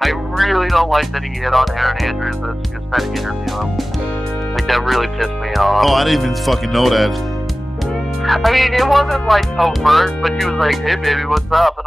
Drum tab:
CC |------------|------------|x-----------|------------|
HH |x-x-x-x-x-x-|x-x-x-------|--x-x-x-x-x-|x-x-x-x-x-x-|
SD |------r-----|----r-oo-o-o|------r-----|------r-----|
FT |------------|----------o-|------------|------------|
BD |o---o-----o-|o---o-------|o---o-----o-|o---o-----o-|

CC |------------|------------|
HH |x-x-x-x-x-x-|x-x-x-x-x-x-|
SD |------r-----|----r-r-----|
FT |------------|------------|
BD |o---o-----o-|o---------o-|